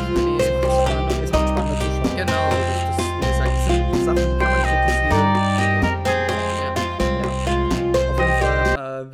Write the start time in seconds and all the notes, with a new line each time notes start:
Already playing: C2 F3 G#3 C4 F4
0.15 C2 F3 G#3 C4 F4, high bongo, low bongo, short guiro
0.39 C5, high bongo, short guiro
0.63 C3 D#3 G3 C4 G4, high bongo, long guiro
0.86 G4, high bongo
1.10 D#3 G3 C4 G4, high bongo, short guiro
1.33 C2 D#3 G3 C4 D#4 G4, short guiro
1.57 muted steel-string acoustic guitar stroke, high bongo, long guiro
1.80 D#3 G3 C4 G4, high bongo
2.04 D#3 G3 C4 G4, high bongo, low bongo, short guiro
2.28 C4, high bongo, short guiro
2.51 C3 F3 G#3 C4 F4, high bongo, long guiro
2.75 high bongo
2.98 F3 G#3 C4 F4, high bongo, short guiro
3.21 C2 F3 G#3 C4 F4, short guiro
3.46 muted steel-string acoustic guitar stroke, high bongo, long guiro
3.69 F3 G#3 C4 F4, high bongo
3.93 C2 F3 G#3 C4 F4, high bongo, low bongo, short guiro
4.16 C5, high bongo, short guiro
4.40 C3 D#3 G3 C4 G4 G5 C6, high bongo, long guiro
4.64 G4 D#5 G5, high bongo
4.87 D#3 G3 C4 G4, high bongo, short guiro
5.11 G2 D#3 G3 C4 D#4 G4 D5 G5, short guiro
5.35 muted steel-string acoustic guitar stroke, high bongo, long guiro
5.58 D#3 G3 C4 G4 D#5 G5, high bongo
5.82 F2 D#3 G3 C4 G4 A#4 D#5, high bongo, low bongo, short guiro
6.05 C4 G#4 C5, high bongo, short guiro
6.29 C3 F3 G#3 C4 F4, high bongo, long guiro
6.53 high bongo
6.76 F3 G#3 C4 F4, high bongo, short guiro
6.99 C2 F3 G#3 C4 F4, short guiro
7.23 muted steel-string acoustic guitar stroke, high bongo, long guiro
7.46 F3 G#3 C4 F4, high bongo
7.70 C2 F3 G#3 C4 F4, high bongo, low bongo, short guiro
7.94 C5, high bongo, short guiro
8.17 C3 D#3 G3 C4 G4 D#5 G5, high bongo, long guiro
8.41 G4 C5 D#5, high bongo
8.64 D#3 G3 C4 G4, high bongo, short guiro